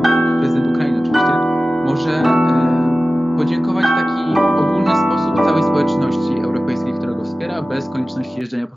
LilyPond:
<<
  \new Staff \with { instrumentName = "Grand piano" } { \time 4/4 \key e \major \tempo 4 = 57 <g'' cis''' e''' g'''>4 <fis'' b'' d''' fis'''>4 <e'' a'' cis''' e'''>4. <g'' cis''' e''' g'''>8 | <d'' g'' b'' d'''>8 <e'' a'' cis''' e'''>8 <d'' g'' b'' d'''>4 r2 | }
  \new Staff \with { instrumentName = "Grand piano" } { \time 4/4 \key e \major <e, e b d' fis'>4 <e, e b d' fis'>4 <e, e b d' fis'>2 | <g, e b d' a'>4 <g, e b d' a'>2. | }
>>